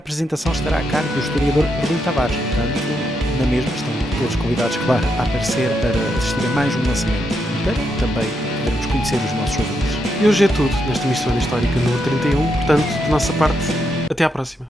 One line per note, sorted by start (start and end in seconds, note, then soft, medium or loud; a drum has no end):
0.46 0.91 D3 medium
0.46 0.93 F#3 medium
0.46 0.70 A3 medium
0.46 0.69 D4 medium
0.46 0.68 F#4 medium
0.46 kick loud
0.46 open hi-hat soft
0.69 0.92 A3 soft
0.69 1.16 B3 medium
0.69 0.92 D4 medium
0.69 0.93 F#4 medium
0.69 kick medium
0.91 1.37 D3 medium
0.91 2.30 F#3 medium
0.91 1.16 A3 medium
0.91 1.16 D4 medium
0.91 1.15 F#4 medium
0.91 1.39 B4 medium
0.91 snare medium
0.91 open hi-hat soft
1.15 1.38 A3 soft
1.15 2.06 B3 medium
1.15 1.38 D4 soft
1.15 1.39 F#4 medium
1.37 1.82 D3 medium
1.37 1.62 A3 medium
1.37 1.61 D4 medium
1.37 1.60 F#4 medium
1.37 1.83 A4 medium
1.37 1.62 F#5 loud
1.37 kick loud
1.37 open hi-hat soft
1.60 1.84 A3 medium
1.60 1.83 D4 medium
1.60 1.85 F#4 medium
1.60 3.44 F#4 medium
1.60 1.86 E5 medium
1.60 kick medium
1.83 2.28 D3 medium
1.83 2.07 A3 medium
1.83 2.06 D4 medium
1.83 2.06 F#4 medium
1.83 3.02 A4 medium
1.83 2.29 D5 medium
1.83 snare loud
1.83 open hi-hat soft
2.06 2.29 A3 soft
2.06 2.52 B3 medium
2.06 2.29 D4 medium
2.06 2.30 F#4 medium
2.18 kick medium
2.29 2.73 D3 medium
2.29 2.75 F#3 medium
2.29 2.53 A3 medium
2.29 2.51 D4 medium
2.29 2.51 F#4 medium
2.29 3.85 D5 medium
2.29 kick medium
2.29 open hi-hat soft
2.51 2.74 A3 medium
2.51 2.98 B3 medium
2.51 2.74 D4 medium
2.51 2.75 F#4 medium
2.51 kick medium
2.74 3.18 D3 medium
2.74 4.12 F#3 medium
2.74 2.99 A3 medium
2.74 2.97 D4 medium
2.74 2.97 F#4 medium
2.74 snare medium
2.74 open hi-hat soft
2.97 3.19 A3 medium
2.97 3.90 B3 medium
2.97 3.19 D4 medium
2.97 3.21 F#4 medium
3.20 3.63 D3 medium
3.20 3.43 A3 medium
3.20 3.42 D4 medium
3.20 3.42 F#4 medium
3.20 3.66 A4 medium
3.20 kick medium
3.20 open hi-hat soft
3.42 3.65 A3 medium
3.42 3.64 D4 medium
3.42 3.66 F#4 medium
3.42 5.26 F#4 medium
3.42 kick medium
3.65 4.10 D3 medium
3.65 3.90 A3 medium
3.65 3.88 D4 medium
3.65 3.88 F#4 medium
3.65 5.03 A4 medium
3.65 snare medium
3.65 open hi-hat soft
3.88 4.11 A3 soft
3.88 4.34 B3 medium
3.88 4.11 D4 medium
3.88 4.12 F#4 medium
4.00 kick medium
4.11 5.02 A2 medium
4.11 4.56 E3 medium
4.11 4.57 F#3 medium
4.11 4.35 A3 medium
4.11 4.35 C#4 medium
4.11 4.33 E4 medium
4.11 kick medium
4.11 open hi-hat soft
4.34 4.58 E3 medium
4.34 4.57 A3 medium
4.34 4.79 C#4 medium
4.34 4.57 C#4 medium
4.34 4.58 E4 medium
4.34 kick medium
4.56 5.01 A2 medium
4.56 5.02 E3 medium
4.56 5.95 F#3 medium
4.56 4.80 A3 medium
4.56 4.79 C#4 medium
4.56 4.79 E4 medium
4.56 5.04 B4 medium
4.56 snare medium
4.56 open hi-hat soft
4.79 5.02 E3 medium
4.79 5.02 A3 soft
4.79 5.02 C#4 medium
4.79 5.70 C#4 medium
4.79 5.02 E4 medium
5.02 5.48 A2 medium
5.02 5.46 E3 medium
5.02 5.26 A3 medium
5.02 5.24 C#4 medium
5.02 5.23 E4 medium
5.02 5.48 B4 medium
5.02 5.29 F#5 medium
5.02 kick loud
5.02 open hi-hat soft
5.24 5.48 E3 medium
5.24 5.48 A3 medium
5.24 5.47 C#4 medium
5.24 5.48 E4 medium
5.24 6.40 E4 medium
5.24 5.50 E5 medium
5.24 kick medium
5.47 5.92 A2 medium
5.47 5.93 E3 medium
5.47 5.72 A3 medium
5.47 5.70 C#4 medium
5.47 5.70 E4 medium
5.47 6.67 B4 medium
5.47 5.96 C#5 medium
5.47 snare loud
5.47 open hi-hat soft
5.71 5.94 E3 soft
5.71 5.95 A3 soft
5.71 5.94 C#4 medium
5.71 6.16 C#4 medium
5.71 5.94 E4 medium
5.82 kick medium
5.93 6.39 A2 medium
5.93 6.38 E3 medium
5.93 6.39 F#3 medium
5.93 6.17 A3 medium
5.93 6.16 C#4 loud
5.93 6.15 E4 loud
5.93 7.54 B4 medium
5.93 kick medium
5.93 open hi-hat soft
6.16 6.40 E3 soft
6.16 6.40 A3 soft
6.16 6.40 C#4 medium
6.16 6.62 C#4 medium
6.16 6.40 E4 medium
6.16 kick medium
6.39 6.83 A2 medium
6.39 6.84 E3 medium
6.39 7.75 F#3 medium
6.39 6.63 A3 medium
6.39 6.61 C#4 medium
6.39 6.61 E4 medium
6.39 snare medium
6.39 open hi-hat soft
6.62 6.85 E3 soft
6.62 6.85 A3 soft
6.62 6.85 C#4 medium
6.62 7.53 C#4 medium
6.62 6.85 E4 medium
6.84 7.30 A2 medium
6.84 7.29 E3 medium
6.84 7.09 A3 medium
6.84 7.07 C#4 medium
6.84 7.06 E4 loud
6.84 7.31 B4 medium
6.84 kick medium
6.84 open hi-hat soft
7.08 7.30 E3 medium
7.08 7.31 A3 medium
7.08 7.31 C#4 medium
7.08 7.32 E4 medium
7.08 7.77 E4 medium
7.08 kick medium
7.29 7.74 A2 medium
7.29 7.75 E3 medium
7.29 7.55 A3 medium
7.29 7.54 C#4 medium
7.29 7.53 E4 medium
7.29 8.66 B4 medium
7.29 snare medium
7.29 open hi-hat soft
7.54 7.76 E3 soft
7.54 7.77 A3 soft
7.54 7.77 C#4 medium
7.54 7.76 C#4 medium
7.54 7.75 E4 medium
7.64 kick medium
7.76 8.21 D3 medium
7.76 8.20 F#3 medium
7.76 8.00 A3 medium
7.76 7.99 D4 medium
7.76 7.98 F#4 medium
7.76 kick medium
7.76 open hi-hat soft
7.98 8.21 A3 medium
7.98 8.45 B3 medium
7.98 8.22 D4 medium
7.98 8.23 F#4 medium
7.98 kick medium
8.21 8.66 D3 medium
8.21 9.35 F#3 medium
8.21 8.45 A3 medium
8.21 8.45 D4 medium
8.21 8.44 F#4 medium
8.21 8.68 D5 medium
8.21 snare medium
8.21 open hi-hat soft
8.44 8.67 A3 soft
8.44 9.36 B3 medium
8.44 8.67 D4 medium
8.44 8.67 F#4 medium
8.66 9.11 D3 medium
8.66 8.91 A3 medium
8.66 8.90 D4 medium
8.66 8.88 F#4 medium
8.66 9.12 A4 medium
8.66 8.89 A5 loud
8.66 kick medium
8.66 open hi-hat soft
8.90 9.13 A3 medium
8.90 10.72 D4 medium
8.90 9.14 D4 medium
8.90 9.13 F#4 medium
8.90 9.16 G#5 medium
8.90 kick medium
9.12 9.58 D3 medium
9.12 9.37 A3 medium
9.12 9.36 D4 medium
9.12 9.34 F#4 medium
9.12 10.28 A4 medium
9.12 9.59 F#5 medium
9.12 snare medium
9.12 open hi-hat soft
9.36 9.59 A3 medium
9.36 9.80 B3 medium
9.36 9.60 D4 medium
9.36 9.59 F#4 medium
9.47 kick medium
9.58 10.03 D3 medium
9.58 10.02 F#3 medium
9.58 9.83 A3 medium
9.58 9.82 D4 medium
9.58 9.81 F#4 medium
9.58 kick medium
9.58 open hi-hat soft
9.80 10.05 A3 soft
9.80 10.25 B3 medium
9.80 10.05 D4 medium
9.80 10.05 F#4 medium
9.80 kick medium
10.03 10.48 D3 medium
10.03 11.17 F#3 medium
10.03 10.28 A3 medium
10.03 10.28 D4 medium
10.03 10.26 F#4 medium
10.03 10.51 D5 medium
10.03 snare medium
10.03 open hi-hat soft
10.25 10.50 A3 soft
10.25 11.18 B3 medium
10.25 10.51 D4 medium
10.25 10.50 F#4 medium
10.48 10.94 D3 medium
10.48 10.74 A3 medium
10.48 10.73 D4 medium
10.48 10.71 F#4 medium
10.48 10.95 A4 medium
10.48 10.74 A5 loud
10.48 kick medium
10.48 open hi-hat soft
10.72 10.96 A3 medium
10.72 11.63 D4 medium
10.72 10.96 D4 medium
10.72 10.96 F#4 medium
10.72 10.96 G#5 medium
10.72 kick medium
10.94 11.39 D3 medium
10.94 11.19 A3 medium
10.94 11.19 D4 medium
10.94 11.17 F#4 medium
10.94 11.44 A4 medium
10.94 11.40 F#5 medium
10.94 snare loud
10.94 open hi-hat soft
11.07 snare soft
11.18 11.41 A3 medium
11.18 11.40 B3 medium
11.18 11.42 D4 medium
11.18 11.39 F#4 medium
11.29 kick medium
11.40 11.90 E2 medium
11.40 11.86 B2 medium
11.40 11.65 E3 medium
11.40 11.63 G#3 medium
11.40 11.86 B3 medium
11.40 11.64 D4 medium
11.40 11.63 E4 medium
11.40 kick medium
11.40 open hi-hat soft
11.63 11.86 B2 medium
11.63 11.86 E3 medium
11.63 11.86 G#3 medium
11.63 12.55 D4 medium
11.63 11.87 D4 medium
11.63 11.88 E4 medium
11.63 kick medium
11.75 snare soft
11.85 12.31 E2 medium
11.85 12.10 B2 medium
11.85 12.10 E3 medium
11.85 12.09 G#3 medium
11.85 12.10 B3 medium
11.85 12.09 D4 medium
11.85 12.08 E4 medium
11.85 12.34 B4 medium
11.85 snare medium
11.85 open hi-hat soft
12.09 12.32 B2 medium
12.09 12.31 E3 soft
12.09 12.32 G#3 medium
12.09 13.00 B3 medium
12.09 12.33 D4 medium
12.09 12.32 E4 medium
12.31 12.77 E2 medium
12.31 12.77 B2 medium
12.31 12.55 E3 medium
12.31 12.55 G#3 medium
12.31 12.55 D4 medium
12.31 12.53 E4 loud
12.31 12.80 F#5 loud
12.31 kick medium
12.31 open hi-hat soft
12.54 12.76 B2 medium
12.54 12.76 E3 medium
12.54 12.76 G#3 medium
12.54 13.45 D4 medium
12.54 12.78 D4 medium
12.54 12.78 E4 medium
12.54 kick medium
12.76 13.19 E2 medium
12.76 13.01 B2 medium
12.76 13.01 E3 medium
12.76 13.01 G#3 medium
12.76 13.00 D4 medium
12.76 12.99 E4 medium
12.76 13.25 E5 medium
12.76 snare loud
12.76 open hi-hat soft
12.89 snare soft
13.00 13.21 B2 soft
13.00 13.22 E3 soft
13.00 13.23 G#3 soft
13.00 13.22 B3 medium
13.00 13.23 D4 medium
13.00 13.24 E4 medium
13.11 kick medium
13.23 13.68 E2 medium
13.23 13.69 B2 medium
13.23 13.46 E3 medium
13.23 13.45 G#3 medium
13.23 13.68 B3 medium
13.23 13.44 D4 medium
13.23 13.44 E4 medium
13.23 14.08 D5 medium
13.23 kick medium
13.23 open hi-hat soft
13.45 13.68 B2 soft
13.45 13.67 E3 medium
13.45 13.68 G#3 medium
13.45 13.68 D4 medium
13.45 14.08 D4 medium
13.45 13.69 E4 medium
13.45 kick medium
13.58 snare soft
13.67 14.08 E2 medium
13.67 13.91 B2 medium
13.67 13.92 E3 medium
13.67 13.91 G#3 medium
13.67 13.90 B3 medium
13.67 13.91 D4 medium
13.67 13.90 E4 medium
13.67 snare medium
13.67 open hi-hat soft
13.89 14.08 B2 medium
13.89 14.08 E3 medium
13.89 14.08 G#3 medium
13.89 14.08 B3 medium
13.89 14.08 D4 medium
13.89 14.08 E4 medium
13.93 14.08 E3 medium